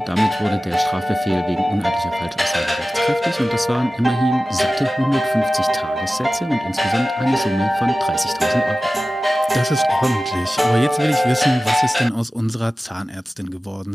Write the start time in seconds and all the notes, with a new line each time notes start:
0.03 D5 F#5, bombo low
0.16 A4 D5 F#5 A5, bombo low
0.29 D5 F#5
0.43 A4 C5 D5 F5 F#5
0.58 D5 F#5, bombo low
0.70 A4 D5 F#5, bombo low
1.00 A4 D5 F#5, bombo low
1.14 D5 F#5, bombo low
1.27 A4 D5 F#5, bombo low
1.56 A4 D5 F#5
1.69 D5 F#5, bombo low
1.83 A#4 D5 F5, bombo low
2.11 A#4 D5 F5, bombo low
2.24 D5 F5, bombo low
2.37 A#4 D5 F5 G5, bombo low
2.53 C5 F5
2.67 A#4 C5 D5 F5
2.80 D5 F5 G5, bombo low
2.93 A#4 D5 F5, bombo low
3.19 A#4 C5 D5 F5, bombo low
3.23 F5
3.31 D5
3.35 A#4 D5 F5
3.47 A#4 D5 F5, bombo low
3.75 A#4 D5 F5, bombo rim
3.90 D5 F5, bombo low
4.03 G4 C5 D#5 G5 C6, bombo low
4.30 C5 D#5 G5 C6, bombo low
4.44 C5 D#5 C6, bombo low
4.55 G4 D#5 G5, bombo low
4.60 C5 D#5 G5 C6
4.68 D5 F5
4.82 C5 D#5 G5
4.87 C5 D#5 C6
4.99 C5 D#5 C6, bombo low
5.10 G4 D#5 G5, bombo low
5.14 C5 D#5 C6
5.39 C5 D#5 G5 C6, bombo low
5.53 C5 D#5 C6, bombo low
5.67 G4 C5 D#5 G5 C6, bombo low
5.96 C5 D#5 G5 C6
6.09 C5 D#5 C6, bombo low
6.22 A#4 D5 F5, bombo low
6.49 A#4 D5 F5, bombo low
6.63 D5 F5, bombo low
6.76 A#4 D5 F5 G5, bombo low
6.92 C5 F5
7.05 A#4 D5 F5
7.17 D5 F5, bombo low
7.25 G5 A#5
7.31 G4 A#4 D5 G5 A#5, bombo low
7.36 D5
7.58 A#4 D5 G5 A#5, bombo low
7.72 D5 A#5, bombo low
7.76 A#4
7.85 G4 A#4 D5 G5 A#5, bombo low
8.13 A#4 D5 G5 A#5
8.26 A#4 D5 A#5, bombo low
8.40 G4 C5 D#5 G5 C6, bombo low, shaker
8.67 C5 D#5 G5 C6
8.81 C5 D5 D#5 F5 C6
8.94 G4 C5 D#5 G5 C6, bombo low, shaker
9.22 C5 D#5 G5 C6
9.36 C5 D#5 C6
9.48 G4 C5 D#5 G5 C6, bombo low, shaker
9.78 C5 D#5 G5 C6
9.89 C5 D#5 F5 A#5 C6
10.03 G4 C5 D#5 G5 C6, bombo low, shaker
10.30 C5 D#5 G5 C6
10.45 C5 D#5 C6
10.57 A4 D5 F#5, bombo low, shaker
10.85 A4 D5 F#5
10.97 C5 D5 F5 F#5
11.12 A4 D5 F#5, bombo low, shaker
11.37 A4 D5 F#5
11.52 D5 F#5
11.66 A4 D5 F#5 A5, bombo low, shaker
11.94 A4 C5 D5 F5 F#5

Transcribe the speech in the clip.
damit wurde der Strafbefehl wegen uneidlicher Falschaussage rechtskräftig und das waren immerhin satte 150 Tagessätze und insgesamt eine Summe von 30.000 Euro. Das ist ordentlich. Aber jetzt will ich wissen, was ist denn aus unserer Zahnärztin geworden?